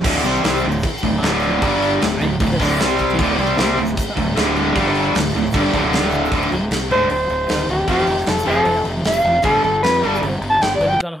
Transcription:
0.04 D1 D2 A2 D3, kick, crash
0.24 C2 C3 G3 C4, crash
0.43 C2 C3 G3 C4, snare, crash
0.64 D1 D2 A2, crash
0.83 kick, crash
1.03 D1 D2 A2, kick, crash
1.23 D1 D2 A2 D3, snare, crash
1.43 crash
1.62 G1 G2 D3 G3, kick, crash
1.82 crash
2.01 D1 D2 A2, snare, crash
2.21 D1 D2 A2, crash
2.40 D1 D2 A2, kick, crash
2.59 D1 D2 A2 D3, kick, crash
2.79 C2 C3 G3 C4, snare, crash
2.99 kick, crash
3.18 D1 D2 A2 D3, kick, crash
3.38 C2 C3 G3 C4, crash
3.58 C2 C3 G3 C4, snare, crash
3.77 D1 D2 A2, crash
3.97 kick, crash
4.16 D1 D2 A2, kick, crash
4.35 D1 D2 A2 D3, snare, crash
4.56 crash
4.75 G1 G2 D3 G3, kick, crash
4.95 crash
5.15 D1 D2 A2, snare, crash
5.35 D1 D2 A2, crash
5.54 G1 G2 D3 G3, kick, crash
5.73 D1 D2 A2 D3, kick, crash
5.93 snare, crash
6.13 high tom
6.32 D1 D2 A2 D3, kick, crash
6.52 D1, crash
6.71 C2, snare, crash
6.90 D1 D2 A2 D3 C5, crash
7.10 D1 C5, crash
7.29 D1, crash
7.49 D1, snare, crash
7.69 D1 G4, crash
7.87 F1 F2 C3 F3 G4, kick, crash
8.07 F1, crash
8.18 snare
8.26 F1 A4, snare, crash
8.46 F1 F2 C3 F3 A4, crash
8.65 F1, crash
8.85 F1, crash
9.04 F1 F5, snare, crash
9.24 F1, crash
9.43 G1 G2 D3 G3 A4, kick, crash
9.64 G1 A4, crash
9.83 F2 B4, snare, crash
10.02 G1 G2 D3 G3, crash
10.22 G1, crash
10.41 G1, crash
10.50 A5
10.61 G1 G5, snare, crash
10.75 D5
10.80 G1, crash
10.88 G5

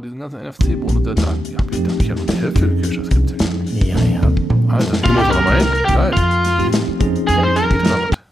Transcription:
0.59 C2 D#3 A#3 C4 D4, kick, closed hi-hat
0.63 G4
0.75 muted upright bass stroke
0.88 A#1, closed hi-hat
1.16 D#2, snare, closed hi-hat
1.45 closed hi-hat
1.59 kick
1.72 F2 F3 A3 C4 D#4 G4, closed hi-hat
1.88 snare
2.00 A2, kick, closed hi-hat
2.16 snare
2.28 F3, snare, closed hi-hat
2.54 F2 F3 C4 C#4 D#4 G#4, kick, closed hi-hat
2.83 closed hi-hat
2.98 muted upright bass stroke
3.11 C2, kick, closed hi-hat
3.39 F2, snare, closed hi-hat
3.67 open hi-hat
3.81 kick
3.93 A#1 F3 A#3 C4 D4 A4, snare
4.22 D2, mid tom
4.37 kick
4.50 A#2, mid tom
4.79 snare
4.93 snare
5.04 C2 D#3 A#3 C4 D4 F4 G4, kick, crash
5.17 G4, closed hi-hat
5.30 A#4, closed hi-hat
5.47 C2, closed hi-hat
5.60 snare, closed hi-hat
5.73 A#4, closed hi-hat
5.85 D#3 A#3 C4 D4 G4, kick, closed hi-hat
5.89 C2 F4
6.13 F2 F4, closed hi-hat
6.17 kick
6.31 closed hi-hat
6.45 snare, closed hi-hat
6.57 A2 F3 A3 C4 D#4 G4, closed hi-hat
6.73 snare, closed hi-hat
6.87 muted upright bass stroke
6.99 F2 F3 C4 C#4 D#4 G#4, kick, closed hi-hat
7.16 closed hi-hat
7.27 F2 G#4, closed hi-hat
7.43 C5
7.56 A#4, closed hi-hat
7.71 F2, kick, closed hi-hat
7.85 snare, closed hi-hat
8.10 F3 C4 C#4 D#4 F4

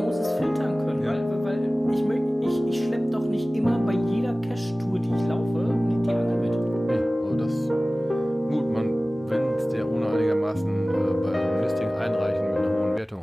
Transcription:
Already playing: F3 A3 D#4 G#4 A4 C5 D5 D#5 F5
0.24 C5 D#5
0.39 D#3 A#3 C4
0.43 G#4
1.84 D#3 A#3 C4 G#4
2.42 D#3 A#3 C4
2.46 F4
3.63 A#2 F3 A#3 D4 G4
5.09 A#2 F3 A#3 D4 G4
5.66 A#2 F3 A3 D4 G4
5.75 A#3
6.08 F4 G4 A#4 D5
6.32 C5
6.49 A#4 D5
6.73 G4 A#4
6.89 D#4 C5
7.30 C3 D#3 A#3
7.70 D#4 A#4
8.10 A#3 G4
9.32 D#4 C5
10.12 D#4 A#4
10.54 G#2 F3 C4
10.88 B4
10.94 D#4 C5
11.34 G4 D#5
12.56 D#4 C5

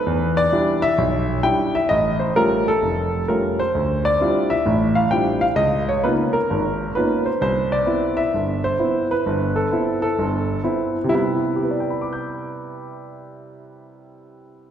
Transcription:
Already playing: B4
0.06 E2
0.37 D5
0.52 G3 D4 E4
0.82 E5
0.98 B1
1.43 G3 D4 E4 G5
1.75 E5
1.89 A1 D#5
2.20 C5
2.36 G3 A3 C#4 F4 A#4
2.68 A4
2.82 F1
3.28 G3 A3 C#4 F4 A#4
3.60 C5
3.75 D2
4.05 D5
4.20 G3 C4 D4 E4 F4
4.50 E5
4.66 A1 A2
4.95 F5
5.11 G3 C4 D4 E4 F4 G5
5.41 F5
5.56 C#2 D#5
5.89 C#5
6.04 A#3 B3 C#4 D#4 F4 B4
6.33 A#4
6.50 G#1
6.95 A#3 B3 C#4 D#4 F4 B4
7.26 C5
7.41 C2 C5
7.72 D5
7.86 B3 C4 E4
8.17 E5
8.34 G1
8.64 C5
8.79 B3 C4 E4
9.11 B4
9.26 G1
9.56 A4
9.72 B3 C4 E4
10.02 A4
10.19 G1
10.64 B3 C4 E4
11.04 C3
11.08 G3 B3 E4
11.15 E4
11.56 G4
11.63 B4
11.71 D5
11.80 G5
11.90 B5
12.01 D6
12.13 G6

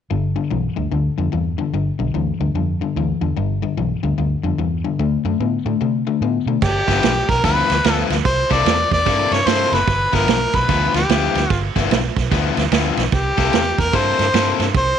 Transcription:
0.11 G1 G2 D3
0.36 G2 D3
0.51 B1 G2 E3
0.76 D2 G2 D3
0.92 D2 G2 D3
1.18 F2 G2 D3
1.32 E2 G2 E3
1.58 G2 D3
1.73 G1 G2 D3
1.99 B1 G2 D3
2.14 D2 G2 E3
2.40 D2 G2 D3
2.54 F2 G2 D3
2.81 G2 D3
2.96 D2 G2 E3
3.21 E2 G2 D3
3.37 G1 G2 D3
3.62 G2 D3
3.77 B1 G2 E3
4.03 D2 G2 D3
4.18 D2 G2 D3
4.43 F2 G2 D3
4.58 E2 G2 E3
4.84 G2 D3
4.99 D2 D3 A3
5.24 F#2 D3 A3
5.40 A2 D3 B3
5.65 A2 D3 A3
5.81 C3 D3 A3
6.07 D3 A3
6.21 A2 D3 B3
6.46 B2 D3 A3
6.62 G1 G4, kick, snare, crash
6.88 G1 G2 F3 B3 E4, kick, snare, ride
7.03 B1, snare, ride
7.29 B1 A#4, kick, snare, ride
7.43 D2 G2 F3 B3 E4 B4, kick, snare, ride
7.70 D2, snare, ride
7.84 D2 G2 F3 B3 E4, snare, ride
7.92 A4
8.10 D2, snare, ride
8.25 C2 C5, kick, snare, ride
8.50 C2 C3 A#3 E4 A4 D5, kick, snare, ride
8.65 E2, snare, ride
8.91 E2 D5, kick, snare, ride
9.06 G2 C3 A#3 E4 A4, kick, snare, ride
9.31 G2 C#5, snare, ride
9.46 G2 C3 A#3 E4 A4 C5, snare, ride
9.72 F#1 B4, snare, ride
9.87 G1, kick, snare, ride
10.13 G1 G2 F3 B3 E4 A#4, kick, snare, ride
10.27 B1, snare, ride
10.54 B1 B4, kick, snare, ride
10.68 D2 G2 F3 B3 E4, kick, snare, ride
10.94 D2 G4, snare, ride
11.09 D2 G2 F3 B3 E4, snare, ride
11.35 D2, snare, ride
11.50 G1 F4, kick, snare, ride
11.76 G1 G2 F3 B3 E4, kick, snare, ride
11.91 B1, snare, ride
12.16 B1, kick, snare, ride
12.31 D2 G2 F3 B3 E4, kick, snare, ride
12.57 D2, snare, ride
12.71 D2 G2 F3 B3 E4, snare, ride
12.97 B1, snare, ride
13.12 C2 G4, kick, snare, ride
13.37 C2 C3 A#3 E4 A4, kick, snare, ride
13.53 E2, snare, ride
13.78 E2 A#4, kick, snare, ride
13.93 G2 C3 A#3 E4 A4 C5, kick, snare, ride
14.19 G2, snare, ride
14.33 G2 C3 A#3 E4 A4, snare, ride
14.59 G2, snare, ride
14.74 C2 C5, kick, snare, ride

